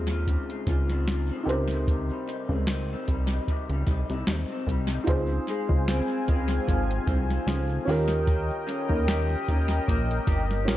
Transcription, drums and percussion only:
0.27 kick, closed hi-hat
0.50 closed hi-hat
0.67 kick, closed hi-hat
0.90 snare
1.08 snare, closed hi-hat
1.49 closed hi-hat
1.71 closed hi-hat
1.87 kick, closed hi-hat
2.29 closed hi-hat
2.49 kick
2.67 snare, closed hi-hat
3.08 kick, closed hi-hat
3.48 kick, closed hi-hat
3.70 closed hi-hat
3.87 kick, closed hi-hat
4.10 snare
4.27 snare, closed hi-hat
4.67 kick, closed hi-hat
4.90 closed hi-hat
5.07 kick, closed hi-hat
5.48 closed hi-hat
5.69 kick
5.88 snare, closed hi-hat
6.28 kick, closed hi-hat
6.68 kick, closed hi-hat
6.91 closed hi-hat
7.07 kick, closed hi-hat
7.30 snare
7.48 snare, closed hi-hat
7.89 open hi-hat
8.10 closed hi-hat
8.27 kick, closed hi-hat
8.69 closed hi-hat
8.90 kick
9.08 snare, closed hi-hat
9.48 kick, closed hi-hat
9.88 kick, closed hi-hat
10.11 closed hi-hat
10.27 kick, closed hi-hat
10.51 snare
10.68 snare, closed hi-hat

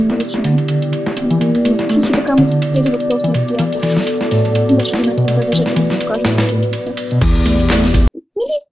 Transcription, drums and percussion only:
0.10 snare, closed hi-hat
0.20 closed hi-hat, ride
0.34 snare, closed hi-hat
0.44 closed hi-hat, open hi-hat
0.58 closed hi-hat, ride
0.68 closed hi-hat, ride
0.82 closed hi-hat
0.93 closed hi-hat, ride
1.06 snare, closed hi-hat
1.17 closed hi-hat, ride
1.30 closed hi-hat
1.41 closed hi-hat, ride
1.55 closed hi-hat, ride
1.65 closed hi-hat, ride
1.79 snare, closed hi-hat
1.89 closed hi-hat, ride
2.03 snare, closed hi-hat
2.13 snare, closed hi-hat, ride
2.27 closed hi-hat
2.38 closed hi-hat, ride
2.51 closed hi-hat
2.62 closed hi-hat, ride
2.76 closed hi-hat
2.86 closed hi-hat, ride
3.00 closed hi-hat
3.11 closed hi-hat
3.24 closed hi-hat
3.34 closed hi-hat, ride
3.48 closed hi-hat
3.59 closed hi-hat, ride
3.72 closed hi-hat
3.83 closed hi-hat, ride
3.96 snare, closed hi-hat
4.07 closed hi-hat, ride
4.21 snare, closed hi-hat
4.31 closed hi-hat, open hi-hat
4.45 closed hi-hat, ride
4.55 closed hi-hat, ride
4.69 closed hi-hat
4.79 closed hi-hat, ride
4.93 snare, closed hi-hat
5.04 closed hi-hat
5.18 closed hi-hat
5.28 closed hi-hat, ride
5.42 closed hi-hat, ride
5.52 closed hi-hat, ride
5.66 snare, closed hi-hat
5.76 closed hi-hat, ride
5.90 snare, closed hi-hat
6.00 closed hi-hat, ride
6.14 closed hi-hat
6.24 snare, closed hi-hat, ride
6.38 snare, closed hi-hat, ride
6.49 closed hi-hat
6.63 closed hi-hat
6.73 closed hi-hat, ride
6.87 closed hi-hat
6.97 closed hi-hat, ride
7.11 closed hi-hat
7.21 kick, closed hi-hat, crash, ride
7.35 closed hi-hat
7.46 closed hi-hat, ride
7.59 closed hi-hat
7.70 snare, clap, closed hi-hat, ride
7.84 snare, closed hi-hat
7.94 kick, closed hi-hat, ride

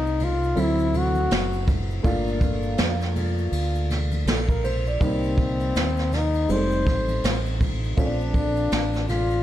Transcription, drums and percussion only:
0.06 shaker
0.20 ride, low conga, shaker
0.43 shaker
0.56 ride, shaker
0.79 shaker
0.94 ride, low conga, shaker
1.15 high conga, shaker
1.31 snare, hi-hat pedal, ride, high conga, shaker
1.53 shaker
1.68 kick, ride, low conga, shaker
1.90 shaker
2.04 kick, ride, shaker
2.27 shaker
2.41 kick, ride, high conga, shaker
2.63 shaker
2.78 snare, hi-hat pedal, ride, shaker
3.01 snare, shaker
3.16 ride, low conga, shaker
3.38 shaker
3.52 ride, shaker
3.75 shaker
3.90 snare, ride, low conga, shaker
4.11 ride, high conga, shaker
4.27 snare, hi-hat pedal, ride, high conga, shaker
4.49 kick, shaker
4.64 ride, low conga, shaker
4.86 shaker
5.01 kick, ride, shaker
5.24 shaker
5.38 kick, ride, high conga, shaker
5.60 ride, shaker
5.75 snare, hi-hat pedal, ride, shaker
5.97 snare, shaker
6.12 snare, ride, low conga, shaker
6.34 ride, shaker
6.49 ride, shaker
6.71 shaker
6.86 kick, snare, ride, low conga, shaker
7.08 ride, high conga, shaker
7.24 snare, hi-hat pedal, ride, high conga, shaker
7.46 shaker
7.61 kick, ride, low conga, shaker
7.84 shaker
7.98 kick, ride, shaker
8.21 shaker
8.34 kick, ride, high conga, shaker
8.56 ride, shaker
8.72 snare, hi-hat pedal, ride, shaker
8.93 snare, shaker
9.08 snare, ride, low conga, shaker
9.30 ride, shaker

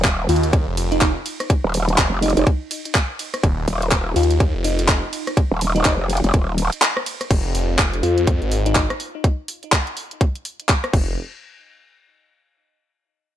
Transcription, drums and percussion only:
0.04 kick, clap, closed hi-hat
0.29 open hi-hat, ride
0.36 closed hi-hat
0.43 closed hi-hat
0.53 kick, closed hi-hat, ride
0.77 open hi-hat, ride
0.92 closed hi-hat
1.01 kick, clap, closed hi-hat, ride
1.26 open hi-hat, ride
1.40 cross-stick, closed hi-hat
1.50 kick, closed hi-hat, ride
1.74 open hi-hat, ride
1.89 closed hi-hat
1.98 kick, clap, closed hi-hat, ride
2.22 open hi-hat, ride
2.30 closed hi-hat
2.37 closed hi-hat
2.47 kick, closed hi-hat, ride
2.71 open hi-hat, ride
2.85 closed hi-hat
2.95 kick, clap, closed hi-hat, ride
3.19 open hi-hat, ride
3.34 cross-stick, closed hi-hat
3.43 kick, closed hi-hat, ride
3.68 open hi-hat, ride
3.82 closed hi-hat
3.92 kick, clap, closed hi-hat, ride
4.16 open hi-hat, ride
4.23 closed hi-hat
4.31 closed hi-hat
4.40 kick, closed hi-hat, ride
4.64 open hi-hat, ride
4.79 closed hi-hat
4.88 kick, clap, closed hi-hat, ride
5.13 open hi-hat, ride
5.27 cross-stick, closed hi-hat
5.37 kick, closed hi-hat, ride
5.61 open hi-hat, ride
5.76 closed hi-hat
5.85 kick, clap, closed hi-hat, ride
6.10 open hi-hat, ride
6.17 closed hi-hat
6.24 closed hi-hat
6.34 kick, closed hi-hat, ride
6.58 open hi-hat, ride
6.72 closed hi-hat
6.82 clap, closed hi-hat, ride
6.97 cross-stick
7.06 open hi-hat, ride
7.21 cross-stick, closed hi-hat
7.31 kick, closed hi-hat, crash
7.55 open hi-hat
7.79 kick, clap, closed hi-hat
7.93 closed hi-hat
8.03 open hi-hat
8.18 closed hi-hat
8.27 kick, closed hi-hat
8.42 closed hi-hat
8.52 open hi-hat
8.66 closed hi-hat
8.75 kick, clap, closed hi-hat
8.90 cross-stick, closed hi-hat
9.00 open hi-hat
9.24 kick, closed hi-hat
9.48 open hi-hat
9.63 closed hi-hat
9.72 kick, clap, closed hi-hat
9.87 closed hi-hat
9.97 open hi-hat
10.11 closed hi-hat
10.21 kick, closed hi-hat
10.35 closed hi-hat
10.45 open hi-hat
10.60 closed hi-hat
10.69 kick, clap, closed hi-hat
10.84 cross-stick, closed hi-hat
10.93 kick, crash

